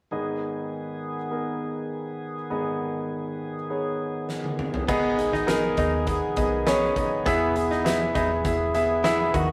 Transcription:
0.11 grand piano G#1 G#2 B3 D#4 G#4 D#5, tonewheel organ D#3 B3 G#4
1.31 grand piano B3 D#4 G#4 A#4
2.50 grand piano G#1 G#2 B3 D#4 G#4 D#5
3.70 grand piano B3 D#4 G#4 C#5
4.29 snare
4.44 high tom
4.59 mid tom
4.74 floor tom
4.88 picked electric bass G#1, grand piano G#2 B3 D#4 G#4 D#5, tonewheel organ D#3 B3 G#4, clean electric guitar B3, kick, crash
5.18 grand piano B3 D#4 G#4 D#5, closed hi-hat
5.33 picked electric bass G#1, clean electric guitar D#4, snare
5.47 grand piano B3 D#4 G#4 A#4, snare, closed hi-hat
5.77 picked electric bass D#2, grand piano B3 D#4 G#4 D#5, clean electric guitar D#4, kick, closed hi-hat
6.06 grand piano B3 D#4 G#4 D#5, kick, closed hi-hat
6.36 picked electric bass B1, grand piano B3 D#4 G#4 D#5, kick, closed hi-hat
6.66 grand piano B3 D#4 G#4 C#5, clean electric guitar C#4, snare, closed hi-hat
6.96 picked electric bass F#1, grand piano B3 D#4 G#4 D#5, kick, closed hi-hat
7.26 picked electric bass E1, tonewheel organ E3, grand piano E3 B3 E4 G#4 E5, clean electric guitar B3, kick, closed hi-hat
7.55 grand piano B3 E4 G#4 E5, closed hi-hat
7.71 clean electric guitar D#4, snare
7.84 grand piano B3 E4 G#4 E5, snare, closed hi-hat
8.15 picked electric bass E1, grand piano B3 E4 G#4 E5, clean electric guitar D#4, kick, closed hi-hat
8.44 picked electric bass E1, grand piano B3 E4 G#4 E5, kick, closed hi-hat
8.74 grand piano B3 E4 G#4 E5, closed hi-hat
9.04 grand piano B3 E4 G#4 E5, clean electric guitar E4, snare, closed hi-hat
9.33 picked electric bass D#2, grand piano D#3 B3 D#4 F#4 D#5, tonewheel organ D#3 F#4, clean electric guitar F#4, kick, closed hi-hat

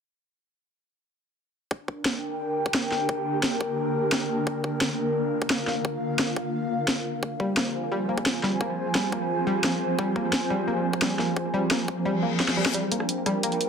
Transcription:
1.71 synth drone D3 A#3 G4, analog synth pad D4, kick
1.88 analog synth pad A#4, kick
2.04 analog synth pad G5, snare
2.66 kick
2.74 snare
2.92 snare
3.09 kick
3.43 snare
3.61 kick
4.12 snare
4.47 synth drone F4, kick
4.64 kick
4.81 snare
5.14 analog synth pad F5
5.42 kick
5.50 snare
5.67 snare
5.85 kick
6.19 snare
6.36 kick
6.88 snare
7.23 synth drone F3 C4 G#4, analog synth pad F4, kick
7.30 analog synth pad C5
7.40 synth arpeggio sound G3, kick
7.57 synth arpeggio sound A#3, snare
7.68 analog synth pad G#5
7.92 synth arpeggio sound G3
8.09 synth arpeggio sound A#3
8.18 kick
8.26 snare
8.43 synth arpeggio sound G3, snare
8.61 synth arpeggio sound A#3, kick
8.95 synth arpeggio sound G3, snare
9.12 synth arpeggio sound A#3, kick
9.47 synth arpeggio sound G3
9.64 synth arpeggio sound A#3, snare
9.99 synth arpeggio sound G3, kick
10.16 synth arpeggio sound A#3, kick
10.33 snare
10.50 synth arpeggio sound G3
10.68 synth arpeggio sound A#3
10.93 kick
11.02 synth arpeggio sound G3, snare
11.19 synth arpeggio sound A#3, snare
11.37 kick
11.54 synth arpeggio sound G3
11.71 synth arpeggio sound A#3, snare
11.88 kick
12.05 synth arpeggio sound G3, reverse cymbal
12.23 synth arpeggio sound A#3
12.40 snare
12.48 snare
12.57 synth arpeggio sound G3
12.66 snare
12.74 synth arpeggio sound G3, synth drone G3 D4 A#4, analog synth pad D4, closed hi-hat
12.90 synth arpeggio sound A#3, analog synth pad A#4 G5, closed hi-hat
13.00 cross-stick
13.09 closed hi-hat
13.26 synth arpeggio sound G3, cross-stick, closed hi-hat
13.43 synth arpeggio sound A#3, closed hi-hat
13.52 closed hi-hat
13.61 closed hi-hat

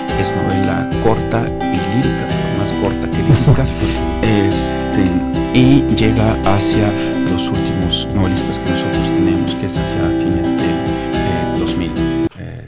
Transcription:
0.08 upright bass A1, steel-string acoustic guitar A2 E3 G3 C4 G4, kick, shaker
0.37 shaker
0.50 steel-string acoustic guitar G3 C4 G4, finger snap
0.64 finger snap, shaker
0.91 upright bass G1, steel-string acoustic guitar E3 G3 C4 G4, kick, shaker
1.19 upright bass A1, kick, shaker
1.47 kick, shaker
1.60 steel-string acoustic guitar G3 C4 G4
1.74 steel-string acoustic guitar E3 G3 C4 G4, finger snap, shaker
2.02 upright bass A1, steel-string acoustic guitar E3 G3 C4 G4, kick, shaker
2.16 shaker
2.29 upright bass B1, steel-string acoustic guitar B2 E3 G3 B3 E4, kick, shaker
2.58 shaker
2.71 steel-string acoustic guitar G3 B3 E4, finger snap
2.85 finger snap, shaker
3.12 upright bass C2, steel-string acoustic guitar E3 G3 B3 E4, kick, shaker
3.40 upright bass B1, kick, shaker
3.68 kick, shaker
3.81 steel-string acoustic guitar G3 B3 E4
3.95 steel-string acoustic guitar E3 G3 B3 E4, finger snap, shaker
4.23 steel-string acoustic guitar E3 G3 B3 E4, shaker
4.36 shaker
4.50 upright bass C2, steel-string acoustic guitar C3 E3 G3 C4 E4, kick, shaker
4.79 shaker
4.91 steel-string acoustic guitar G3 C4 E4, finger snap, shaker
5.06 finger snap, shaker
5.34 upright bass B1, steel-string acoustic guitar E3 G3 C4 E4, kick, shaker
5.48 shaker
5.61 upright bass C2, kick, snare, shaker
5.75 snare
5.89 snare, shaker
6.02 steel-string acoustic guitar G3 C4 E4, snare, shaker
6.16 steel-string acoustic guitar E3 G3 C4 E4, snare, shaker
6.30 snare
6.44 upright bass G1, steel-string acoustic guitar E3 G3 C4 E4, snare, shaker
6.57 snare, shaker
6.72 upright bass A1, steel-string acoustic guitar A2 E3 G3 C4 E4, kick, shaker
7.00 shaker
7.13 steel-string acoustic guitar G3 C4 E4, snare
7.26 snare, shaker
7.54 upright bass B1, steel-string acoustic guitar E3 G3 C4 E4, kick, shaker
7.82 upright bass A1, kick, shaker
8.10 kick, shaker
8.23 steel-string acoustic guitar G3 C4 E4
8.37 steel-string acoustic guitar E3 G3 C4 E4, snare, shaker
8.65 steel-string acoustic guitar E3 G3 C4 E4, shaker
8.79 shaker
8.93 upright bass A1, steel-string acoustic guitar A2 E3 G3 C4 E4, kick, shaker
9.21 shaker
9.33 steel-string acoustic guitar G3 C4 E4, snare
9.48 snare, shaker
9.75 upright bass G1, steel-string acoustic guitar E3 G3 C4 E4, kick, shaker
10.03 upright bass A1, kick, shaker
10.31 kick, shaker
10.44 steel-string acoustic guitar G3 C4 E4
10.57 steel-string acoustic guitar E3 G3 C4 E4, snare, shaker
10.85 upright bass A1, steel-string acoustic guitar E3 G3 C4 E4, kick, shaker
10.99 shaker
11.13 upright bass B1, steel-string acoustic guitar B2 E3 G3 B3 E4, kick, shaker
11.42 shaker
11.54 steel-string acoustic guitar G3 B3 E4, snare
11.68 snare, shaker
11.96 upright bass C2, steel-string acoustic guitar E3 G3 B3 E4, kick, shaker
12.24 upright bass B1, kick, shaker

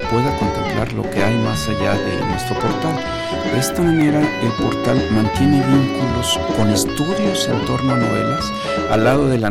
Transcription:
0.02 upright bass E2, overdriven electric guitar A4, kick, snare, ride
0.27 upright bass E2, clean electric guitar A2 G3 C#4 F#4, snare, ride
0.40 upright bass D2, clean electric guitar A2 G3 C#4 F#4, snare, ride
0.66 upright bass D2, snare, ride
0.77 upright bass A1, kick, snare, ride
1.03 upright bass A1, clean electric guitar A2 G3 C#4 F#4, snare, ride
1.15 upright bass A1, clean electric guitar A2 G3 C#4 F#4, snare, ride
1.20 overdriven electric guitar B4
1.41 upright bass E2, snare, ride
1.46 overdriven electric guitar C#5
1.53 upright bass D2, kick, ride
1.79 clean electric guitar D3 C4 F#4 B4, snare, ride
1.92 upright bass A2, clean electric guitar D3 C4 F#4 B4, snare, ride
2.18 upright bass A2, overdriven electric guitar A4, snare, ride
2.30 upright bass B2, overdriven electric guitar F#4, kick, ride
2.55 upright bass B2, clean electric guitar D3 C4 F#4 B4, snare, ride
2.60 overdriven electric guitar A4
2.67 upright bass G#1, clean electric guitar D3 C4 F#4 B4, overdriven electric guitar F#4, snare, ride
2.93 overdriven electric guitar E4, snare, ride
3.05 upright bass A1, kick, ride
3.31 upright bass E2, clean electric guitar A2 G3 C#4 F#4, snare, ride
3.44 upright bass D2, clean electric guitar A2 G3 C#4 F#4, harmonica G5, snare, ride
3.70 upright bass D2, harmonica E5, snare, ride
3.82 upright bass A1, harmonica G5, kick, ride
4.08 upright bass A1, clean electric guitar A2 G3 C#4 F#4, snare, ride
4.20 upright bass A1, clean electric guitar A2 G3 C#4 F#4, overdriven electric guitar B4, snare, ride
4.45 upright bass A1, overdriven electric guitar C#5, snare, ride
4.58 upright bass A1, honky-tonk piano G3 C#4 E4 F#4 B4, kick, ride
4.83 clean electric guitar A2 G3 C#4 F#4, snare, ride
4.96 upright bass E2, clean electric guitar A2 G3 C#4 F#4, snare, ride
5.22 upright bass E2, overdriven electric guitar A4, snare, ride
5.34 upright bass F#2, overdriven electric guitar F#4, kick, snare, ride
5.59 upright bass F#2, clean electric guitar A2 G3 C#4 F#4, overdriven electric guitar A4, snare, ride
5.71 upright bass G2, clean electric guitar A2 G3 C#4 F#4, honky-tonk piano G3 C#4 E4 F#4 C#5, overdriven electric guitar F#4, snare, ride
5.97 overdriven electric guitar E4, snare, ride
6.09 upright bass E2, kick, ride
6.35 upright bass E2, clean electric guitar A2 G3 C#4 F#4, snare, ride
6.47 upright bass D2, clean electric guitar A2 G3 C#4 F#4, snare, ride
6.72 upright bass D2, honky-tonk piano G3 C#4 E4 F#4 B4, snare, ride
6.85 upright bass A1, overdriven electric guitar C#5, kick, ride
7.11 upright bass A1, clean electric guitar A2 G3 C#4 F#4, snare, ride
7.23 upright bass A1, clean electric guitar A2 G3 C#4 F#4, snare, ride
7.49 upright bass A1, honky-tonk piano G#3 C#4 D4 F#4 B4, overdriven electric guitar B4, snare, ride
7.62 upright bass E1, overdriven electric guitar C#5, kick, ride
7.88 clean electric guitar E3 D4 G#4 C#5, overdriven electric guitar E5, snare, ride
7.99 upright bass B1, clean electric guitar E3 D4 C#5, snare, ride
8.25 upright bass B1, snare, ride
8.38 upright bass C#2, overdriven electric guitar C#5, kick, snare, ride
8.64 upright bass C#2, clean electric guitar E3 D4 G#4 C#5, snare, ride
8.68 overdriven electric guitar E5
8.75 upright bass E2, clean electric guitar E3 D4 G#4 C#5, snare, ride
9.01 honky-tonk piano A3 C4 E4 F#4 B4, harmonica C#5, snare, ride
9.14 upright bass D2, harmonica E5, kick, ride

